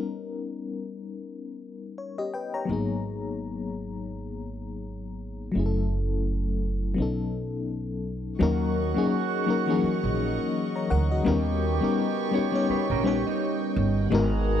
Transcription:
0.00 2.28 G3 medium
0.00 2.28 B3 soft
0.00 2.30 C#4 medium
0.00 2.30 D#4 soft
0.00 1.96 A#4 medium
1.98 2.17 C#5 medium
2.18 2.33 G4 soft
2.18 2.33 D#5 medium
2.34 2.53 B4 medium
2.34 2.52 G5 medium
2.54 2.88 C#5 soft
2.54 2.87 A#5 medium
2.65 5.49 F#3 medium
2.65 5.49 A#3 medium
2.65 5.50 B3 medium
2.69 5.51 G#1 medium
2.69 5.51 D#4 medium
2.69 5.52 G#4 medium
5.52 6.94 F#1 medium
5.52 6.93 F#3 medium
5.52 6.94 A3 medium
5.56 6.95 C#4 medium
5.56 6.96 E4 medium
5.56 5.64 G#4 medium
5.66 7.00 A4 medium
6.94 8.36 B1 medium
6.94 8.36 F#3 medium
6.94 8.37 B3 medium
6.94 8.38 C#4 medium
7.00 8.39 D#4 medium
7.00 8.40 A4 medium
8.39 8.92 D#2 loud
8.39 10.86 D#3 medium
8.39 8.90 F#3 loud
8.39 8.91 A#3 medium
8.39 10.86 C#4 medium
8.39 8.91 C#4 medium
8.39 8.91 D#4 medium
8.39 10.86 F#4 medium
8.39 11.22 A#4 medium
8.39 8.92 A#4 loud
8.39 14.07 D#5 medium
8.39 11.22 F#5 medium
8.39 11.22 C#6 medium
8.95 9.42 F#3 medium
8.95 9.43 A#3 medium
8.95 9.43 C#4 medium
8.95 9.44 D#4 medium
8.95 9.44 G#4 loud
8.95 muted upright bass stroke soft
9.46 9.65 F#3 medium
9.46 9.66 A#3 medium
9.46 9.66 C#4 medium
9.46 9.67 D#4 medium
9.46 9.67 A#4 medium
9.66 9.73 E3 medium
9.66 10.96 A#3 medium
9.66 10.97 C#4 medium
9.66 10.97 D#4 medium
9.66 10.56 G#4 medium
9.73 10.99 F#3 medium
9.83 muted upright bass stroke soft
10.04 10.36 A#1 medium
10.76 10.90 C#5 medium
10.76 10.90 A#5 medium
10.90 11.23 D2 medium
10.90 11.10 A#4 medium
10.90 11.09 F#5 medium
11.11 11.45 F#4 medium
11.11 11.45 D#5 medium
11.24 11.78 D#2 loud
11.24 13.71 C#3 medium
11.24 11.76 G3 medium
11.24 14.08 B3 medium
11.24 11.76 B3 medium
11.24 13.71 B3 medium
11.24 11.76 C#4 medium
11.24 11.77 D#4 medium
11.24 13.71 G4 medium
11.24 11.77 A#4 medium
11.24 14.08 G5 medium
11.24 14.08 C#6 medium
11.81 12.28 G3 medium
11.81 12.28 B3 medium
11.81 12.29 C#4 medium
11.81 12.30 D#4 medium
11.81 12.30 A#4 medium
11.81 muted upright bass stroke soft
12.31 12.51 G3 medium
12.31 12.51 B3 medium
12.31 12.52 C#4 medium
12.31 12.52 D#4 medium
12.31 12.52 G4 medium
12.31 12.68 C#5 medium
12.52 13.00 G3 medium
12.52 13.00 B3 medium
12.52 13.01 C#4 medium
12.52 13.01 D#4 medium
12.52 13.01 C#5 loud
12.70 12.89 D#4 medium
12.70 12.89 B4 medium
12.70 muted upright bass stroke soft
12.90 13.22 A#1 medium
12.90 13.05 C#4 medium
12.90 13.05 A#4 medium
13.03 14.03 G3 medium
13.03 14.03 B3 medium
13.03 13.25 B3 medium
13.03 14.04 C#4 medium
13.03 14.04 D#4 medium
13.03 13.25 G4 medium
13.03 14.05 C#5 medium
13.27 14.09 G3 medium
13.27 14.08 D#4 medium
13.76 14.09 G1 medium
14.11 14.60 G#1 loud
14.11 14.60 D#3 medium
14.11 14.60 G#3 loud
14.11 14.60 B3 medium
14.11 14.60 D#4 medium
14.11 14.60 F#4 medium
14.11 14.60 G#4 medium
14.11 14.60 F#5 medium
14.11 14.60 G#5 medium
14.11 14.60 A#5 medium
14.15 14.60 A#4 loud

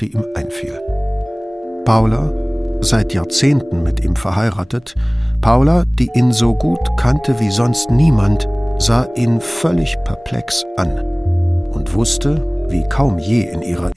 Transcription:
0.14 0.68 F4 medium
0.14 0.74 D5 medium
0.73 0.86 G4 medium
0.73 0.88 E5 loud
0.88 1.21 G1 loud
0.88 1.22 A4 medium
0.88 1.26 F5 loud
1.26 1.59 F4 medium
1.26 1.63 D5 medium
1.62 2.17 C4 medium
1.62 2.22 A4 medium
1.99 3.06 F1 loud
2.21 2.28 E4 medium
2.21 2.28 C5 medium
2.36 3.43 F4 medium
2.36 3.43 D5 medium
3.84 4.18 A1 medium
4.95 6.02 A1 loud
6.07 6.61 A4 medium
6.07 6.67 F#5 medium
6.43 6.62 G1 loud
6.66 6.79 B4 medium
6.66 6.81 G5 loud
6.80 7.14 A#1 medium
6.80 7.15 C5 medium
6.80 7.19 G#5 medium
7.18 7.34 G#4 medium
7.18 7.35 F5 medium
7.55 8.09 D#4 medium
7.55 8.09 C5 medium
7.91 8.98 G1 loud
8.14 8.27 G4 medium
8.14 8.29 D#5 medium
8.29 8.98 G#4 medium
8.29 9.05 F5 medium
9.03 9.57 F4 medium
9.03 9.57 D5 medium
9.61 9.75 G4 medium
9.61 9.77 D#5 medium
9.77 10.10 F1 loud
9.77 10.46 A#4 medium
9.77 10.53 F5 medium
10.51 10.85 F4 medium
10.51 10.88 D5 medium
10.87 11.21 F1 loud
10.87 11.94 D#4 medium
10.87 12.01 C5 medium
11.25 11.58 F2 loud
11.62 11.95 F1 medium
11.98 12.32 F1 medium
11.98 12.53 F4 medium
11.98 12.59 D5 medium
12.36 12.69 F#1 medium
12.57 12.71 G4 medium
12.57 12.73 D#5 medium
12.72 13.06 G1 medium
12.72 13.07 A4 medium
12.72 13.10 F5 medium
13.10 13.27 F4 medium
13.10 13.26 D5 medium
13.47 13.92 C4 medium
13.47 13.92 A4 medium
13.84 13.92 F1 loud

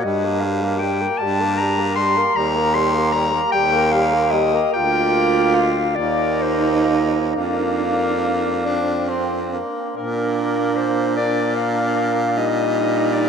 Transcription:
0.03 1.07 G2 medium
0.03 0.26 G3 medium
0.03 0.26 G4 medium
0.03 0.42 D#5 medium
0.24 0.46 A#3 medium
0.24 0.44 A#4 medium
0.40 0.63 G4 medium
0.40 0.80 F5 medium
0.45 0.65 G3 medium
0.62 0.82 A#3 medium
0.62 0.81 A#4 medium
0.79 1.03 G3 medium
0.79 1.03 G4 medium
0.79 1.19 G5 loud
1.01 1.23 A#3 medium
1.01 1.24 A#4 medium
1.18 1.42 G3 medium
1.18 1.59 A5 loud
1.22 2.24 G2 medium
1.22 1.42 G4 medium
1.40 1.60 A#3 medium
1.40 1.60 A#4 medium
1.58 1.80 G3 medium
1.58 1.82 G4 medium
1.58 1.95 A#5 loud
1.78 1.99 A#3 medium
1.78 2.03 A#4 medium
1.96 2.19 G3 medium
1.96 2.38 C6 loud
2.01 2.20 G4 medium
2.17 2.35 A#3 medium
2.17 2.37 A#4 medium
2.36 3.41 D#2 medium
2.36 2.57 G3 medium
2.36 2.59 G4 medium
2.36 2.76 A#5 loud
2.55 2.76 A#3 medium
2.55 2.78 A#4 medium
2.74 2.95 G3 medium
2.74 3.00 G4 medium
2.74 3.12 C6 loud
2.94 3.13 A#3 medium
2.98 3.16 A#4 medium
3.12 3.35 G3 medium
3.12 3.51 A#5 loud
3.16 3.38 G4 medium
3.34 3.55 A#3 medium
3.34 3.57 A#4 medium
3.52 4.61 D#2 medium
3.52 3.74 G3 medium
3.52 3.78 G4 medium
3.52 3.93 G5 loud
3.73 3.93 A#3 medium
3.73 3.95 A#4 medium
3.92 4.15 G3 medium
3.92 4.16 G4 medium
3.92 4.32 F5 loud
4.14 4.34 A#3 medium
4.14 4.36 A#4 medium
4.31 4.54 G3 medium
4.31 4.56 G4 medium
4.31 4.73 D#5 loud
4.53 4.71 A#3 medium
4.53 4.75 A#4 medium
4.72 5.94 D2 medium
4.72 5.80 A#3 medium
4.72 5.82 F4 medium
4.72 5.56 G5 loud
5.55 5.97 F5 loud
5.95 7.34 D#2 medium
5.95 7.33 A#3 medium
5.95 6.43 D5 loud
5.99 7.39 D#4 medium
6.42 7.04 C5 medium
7.36 9.58 F2 medium
7.36 8.64 A#3 medium
7.36 8.68 D4 medium
7.36 9.50 F5 loud
8.66 9.61 C4 medium
8.66 9.11 D4 medium
9.09 9.52 C4 medium
9.53 9.95 A#3 medium
9.95 13.28 A#2 medium
9.95 11.15 A#3 medium
9.95 11.15 D4 medium
9.95 10.78 A#4 medium
10.76 11.16 C5 medium
11.16 12.20 A#3 medium
11.16 12.35 D4 medium
11.16 11.55 D5 loud
11.56 12.39 F5 loud
12.37 13.28 G3 medium
12.37 13.28 D#4 medium
12.37 13.14 D#5 loud
13.12 13.28 D5 loud

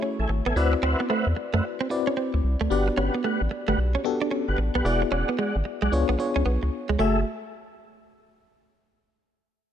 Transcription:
0.00 0.58 A3 medium
0.00 0.16 C#4 medium
0.00 0.56 E4 medium
0.00 0.57 F#4 medium
0.00 0.58 G#4 medium
0.00 0.57 C#5 loud
0.19 0.27 A1 medium
0.19 0.31 A4 medium
0.19 0.31 E5 medium
0.19 0.31 G#5 medium
0.29 0.42 G#1 loud
0.29 muted clean electric guitar stroke soft
0.46 0.53 A1 medium
0.46 0.54 B3 medium
0.46 0.57 A4 medium
0.46 0.55 E5 medium
0.46 0.58 G#5 medium
0.56 0.75 D2 loud
0.56 1.47 C4 medium
0.56 1.47 E4 medium
0.56 1.47 F#4 medium
0.56 0.74 B4 medium
0.56 1.48 B4 medium
0.56 0.74 C5 medium
0.56 1.48 D5 loud
0.56 0.74 E5 medium
0.56 0.74 F#5 loud
0.73 muted clean electric guitar stroke soft
0.83 0.95 D2 loud
0.83 0.97 C4 medium
0.83 1.01 B4 medium
0.83 1.01 C5 medium
0.83 1.01 E5 medium
0.83 1.01 F#5 medium
1.00 1.08 B3 medium
1.09 1.24 A3 medium
1.09 1.28 B4 medium
1.09 1.28 C5 medium
1.09 1.28 E5 medium
1.09 1.28 F#5 medium
1.27 1.34 E2 loud
1.37 muted clean electric guitar stroke soft
1.53 1.61 F#2 medium
1.53 1.61 A3 medium
1.53 1.65 B4 medium
1.53 1.65 C5 medium
1.53 1.65 E5 medium
1.53 1.65 F#5 medium
1.81 1.88 C4 medium
1.90 2.60 C4 medium
1.90 2.60 E4 medium
1.90 2.60 F#4 medium
1.90 2.61 B4 medium
1.90 2.61 D5 loud
1.90 muted clean electric guitar stroke soft
2.07 2.15 C#4 medium
2.17 2.31 C4 medium
2.34 2.41 D2 medium
2.34 muted clean electric guitar stroke soft
2.44 2.56 C2 loud
2.61 2.68 D2 medium
2.61 2.69 A3 medium
2.70 2.90 G1 loud
2.70 3.61 B3 medium
2.70 3.62 D4 medium
2.70 3.62 F#4 medium
2.70 2.88 G4 medium
2.70 3.62 G4 medium
2.70 2.88 B4 medium
2.70 3.62 D5 loud
2.70 2.89 F#5 medium
2.88 muted clean electric guitar stroke soft
2.97 3.10 G1 loud
2.97 3.11 C#4 medium
2.97 3.15 G4 medium
2.97 3.15 B4 medium
2.97 3.15 F#5 medium
3.15 3.22 B3 medium
3.24 3.38 A3 medium
3.24 3.42 G4 medium
3.24 3.42 B4 medium
3.24 3.42 F#5 medium
3.41 3.48 A1 medium
3.51 muted clean electric guitar stroke soft
3.68 3.75 G1 medium
3.68 3.76 A3 medium
3.68 3.79 G4 medium
3.68 3.79 B4 medium
3.68 3.79 F#5 medium
3.78 3.97 B1 loud
3.95 4.03 C#4 medium
4.04 4.75 B3 medium
4.04 4.75 D4 medium
4.04 4.75 F#4 medium
4.04 4.75 G4 medium
4.04 4.75 A4 medium
4.04 muted clean electric guitar stroke soft
4.22 4.29 D4 medium
4.31 4.45 C#4 medium
4.48 4.55 G1 loud
4.48 4.59 G4 medium
4.48 4.60 B4 medium
4.48 4.60 F#5 medium
4.58 4.70 A1 medium
4.58 muted clean electric guitar stroke soft
4.75 4.82 B1 medium
4.75 4.83 B3 medium
4.75 4.86 G4 medium
4.75 4.86 B4 medium
4.75 4.84 F#5 medium
4.85 5.04 E1 loud
4.85 5.76 B3 medium
4.85 5.76 E4 medium
4.85 5.76 F#4 medium
4.85 5.03 G#4 medium
4.85 5.76 G#4 medium
4.85 5.03 D5 medium
4.85 5.76 D5 medium
4.85 5.03 F#5 loud
5.02 muted clean electric guitar stroke soft
5.11 5.24 E1 loud
5.11 5.25 C#4 medium
5.11 5.29 G#4 medium
5.11 5.30 D5 medium
5.11 5.30 F#5 medium
5.29 5.37 B3 medium
5.38 5.52 G#3 medium
5.38 5.56 G#4 medium
5.38 5.56 D5 medium
5.38 5.57 F#5 medium
5.56 5.63 G#1 loud
5.65 muted clean electric guitar stroke soft
5.82 5.89 B1 medium
5.82 5.90 G#3 medium
5.82 5.93 G#4 medium
5.82 5.93 D5 medium
5.82 5.94 F#5 medium
5.92 6.05 C#2 loud
5.92 6.15 B3 medium
5.92 6.16 D4 medium
5.92 6.16 F4 medium
5.92 6.16 G#4 medium
5.92 6.16 C#5 loud
6.09 6.16 B1 loud
6.09 6.17 B3 medium
6.19 6.89 B3 medium
6.19 6.89 D4 medium
6.19 6.89 F4 medium
6.19 6.89 G#4 medium
6.19 6.89 C#5 loud
6.19 muted clean electric guitar stroke soft
6.36 6.43 C#2 medium
6.36 6.44 C#4 medium
6.46 6.58 B1 loud
6.46 6.59 B3 medium
6.63 6.70 C#2 medium
6.63 muted clean electric guitar stroke soft
6.89 6.97 C#2 medium
6.89 6.97 G#3 medium
6.99 7.24 F#1 loud
6.99 7.15 A3 medium
6.99 7.24 A3 medium
6.99 7.24 F#4 medium
6.99 7.20 G#4 medium
6.99 7.24 G#4 medium
6.99 7.20 A4 medium
6.99 7.21 E5 medium
6.99 7.24 E5 medium

